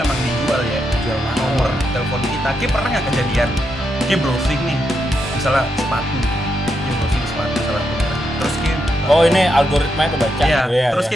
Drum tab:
CC |x---x---x---x---|x---x---x---x---|x---x---x---x-x-|x---x---x---x---|
SD |----o-------o---|----o-------o---|----o-------o--o|----o-------o-o-|
FT |----------------|----------------|----------------|---------------o|
BD |o-------o-----o-|o-------o-----o-|o-------o-----o-|--------o-------|

CC |x---x---x---x---|x---x---x---x---|
SD |----o-------o---|----o-------o---|
FT |----------------|----------------|
BD |o-------o-----o-|o-------o-----o-|